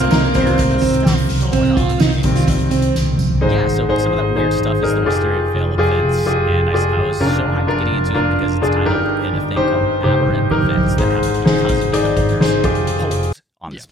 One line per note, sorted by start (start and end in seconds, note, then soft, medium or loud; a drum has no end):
0.00 0.12 A#3 medium
0.00 0.36 C4 medium
0.00 0.10 F4 medium
0.00 0.11 A#4 loud
0.00 0.35 C5 loud
0.00 closed hi-hat soft
0.11 0.31 C2 loud
0.11 0.34 A#3 medium
0.11 0.23 D#4 medium
0.11 0.36 A#4 medium
0.11 snare loud
0.11 tambourine medium
0.24 closed hi-hat soft
0.34 0.54 C2 medium
0.34 2.20 D#3 medium
0.34 2.20 G3 soft
0.34 2.24 C4 medium
0.34 2.91 C5 medium
0.34 kick medium
0.34 closed hi-hat medium
0.34 tambourine medium
0.47 0.58 F4 medium
0.47 closed hi-hat soft
0.58 0.78 C2 medium
0.58 kick medium
0.58 closed hi-hat loud
0.58 tambourine soft
0.70 closed hi-hat soft
0.81 1.02 C2 loud
0.81 1.04 C4 medium
0.81 kick medium
0.81 closed hi-hat medium
0.81 tambourine soft
0.94 closed hi-hat soft
1.06 1.26 C2 loud
1.06 snare loud
1.06 tambourine medium
1.18 closed hi-hat soft
1.29 1.49 C2 medium
1.29 open hi-hat medium
1.29 tambourine medium
1.41 closed hi-hat soft
1.52 1.72 C2 loud
1.52 1.75 C4 medium
1.52 kick loud
1.52 closed hi-hat medium
1.52 tambourine soft
1.65 closed hi-hat soft
1.77 1.96 C2 medium
1.77 1.99 F4 medium
1.77 kick loud
1.77 closed hi-hat medium
1.89 closed hi-hat soft
2.00 2.20 C2 medium
2.00 2.12 D#4 medium
2.00 snare loud
2.00 tambourine medium
2.13 closed hi-hat soft
2.23 2.43 C2 loud
2.23 2.55 D#3 medium
2.23 2.56 G3 soft
2.23 2.56 C4 medium
2.23 kick medium
2.23 closed hi-hat medium
2.23 tambourine medium
2.36 2.47 F4 medium
2.36 snare soft
2.36 closed hi-hat soft
2.47 2.67 C2 medium
2.47 kick medium
2.47 closed hi-hat loud
2.47 tambourine soft
2.59 closed hi-hat soft
2.71 2.91 C2 loud
2.71 2.94 C4 medium
2.71 closed hi-hat medium
2.71 tambourine soft
2.82 closed hi-hat soft
2.95 3.14 C2 medium
2.95 snare soft
2.95 tambourine medium
3.07 high tom medium
3.18 3.38 C2 medium
3.18 mid tom medium
3.18 tambourine medium
3.30 floor tom medium
3.41 3.62 G#1 medium
3.41 4.09 G#2 medium
3.41 3.82 D#4 medium
3.41 3.82 G#4 medium
3.41 3.82 C5 medium
3.65 3.85 G#1 medium
3.89 4.09 G#1 medium
3.89 4.29 D#4 medium
3.89 4.29 G#4 medium
3.89 4.29 C5 medium
4.13 4.32 G#1 medium
4.35 4.56 G#1 medium
4.35 4.76 D#4 medium
4.35 4.76 G#4 medium
4.35 4.77 C5 medium
4.60 4.79 G#1 medium
4.82 5.03 G#1 medium
4.82 5.07 D#4 medium
4.82 5.06 G#4 medium
4.82 5.07 A#4 medium
5.06 5.46 F1 medium
5.06 5.67 F4 medium
5.06 5.67 G4 medium
5.06 5.67 G#4 medium
5.54 5.74 F1 medium
5.78 5.98 F1 medium
5.78 6.18 F4 medium
5.78 6.19 G4 medium
5.78 6.19 G#4 medium
6.02 6.22 F1 medium
6.26 6.45 F1 medium
6.26 6.66 F4 medium
6.26 6.66 G4 medium
6.26 6.66 G#4 medium
6.49 6.69 F1 medium
6.74 6.93 F1 medium
6.74 7.13 F4 medium
6.74 7.13 G4 medium
6.74 7.14 G#4 medium
6.96 7.16 G1 medium
7.20 7.40 F1 medium
7.20 7.26 C#4 medium
7.20 7.60 F4 medium
7.20 7.61 A#4 medium
7.26 7.63 D4 medium
7.43 7.63 F1 loud
7.67 7.87 F1 medium
7.67 8.07 D4 medium
7.67 8.08 F4 medium
7.67 8.08 A#4 medium
7.92 8.11 F1 medium
8.14 8.34 F1 medium
8.14 8.55 D4 medium
8.14 8.55 F4 medium
8.14 8.55 A#4 medium
8.39 8.58 F1 medium
8.62 8.81 F1 medium
8.62 8.86 D4 medium
8.62 8.86 F4 medium
8.62 8.86 G#4 medium
8.85 9.25 G1 medium
8.85 9.53 G2 medium
8.85 9.45 D#4 medium
8.85 9.45 G4 medium
8.85 9.46 A#4 medium
9.33 9.53 G1 medium
9.56 9.76 G1 medium
9.56 9.96 D#4 medium
9.56 9.96 G4 medium
9.56 9.97 C5 medium
9.81 10.00 G1 medium
10.03 10.24 G1 medium
10.03 10.44 D#4 medium
10.03 10.44 G4 medium
10.03 10.44 C5 medium
10.03 high tom soft
10.28 10.47 G1 medium
10.28 mid tom medium
10.50 10.71 G1 medium
10.50 10.91 D#4 medium
10.50 10.91 G4 medium
10.50 10.91 A#4 medium
10.50 mid tom medium
10.63 mid tom medium
10.74 10.94 G1 medium
10.74 floor tom medium
10.86 floor tom medium
10.98 11.18 G#1 medium
10.98 11.66 G#2 medium
10.98 11.38 D#4 medium
10.98 11.38 G#4 medium
10.98 11.39 C5 medium
10.98 kick medium
10.98 closed hi-hat medium
11.10 closed hi-hat soft
11.22 11.41 G#1 medium
11.22 closed hi-hat medium
11.34 closed hi-hat soft
11.45 11.65 G#1 medium
11.45 11.85 D#4 medium
11.45 11.85 G#4 medium
11.45 11.86 C5 medium
11.45 snare loud
11.58 closed hi-hat soft
11.69 11.89 G#1 medium
11.69 kick medium
11.69 closed hi-hat medium
11.81 closed hi-hat soft
11.92 12.12 G#1 medium
11.92 12.33 D#4 medium
11.92 12.33 G#4 medium
11.92 12.33 D5 medium
11.92 closed hi-hat medium
12.05 closed hi-hat soft
12.17 12.36 G#1 medium
12.17 kick medium
12.17 closed hi-hat medium
12.29 closed hi-hat soft
12.39 12.59 G#1 medium
12.39 12.64 D#4 medium
12.39 12.63 G#4 medium
12.39 12.64 C5 medium
12.39 snare medium
12.64 13.03 F1 medium
12.64 13.24 F4 medium
12.64 13.24 G4 medium
12.64 13.24 G#4 medium
12.64 kick loud
12.64 closed hi-hat medium
12.75 closed hi-hat soft
12.87 closed hi-hat medium
13.10 13.30 F1 medium
13.10 closed hi-hat medium
13.23 closed hi-hat soft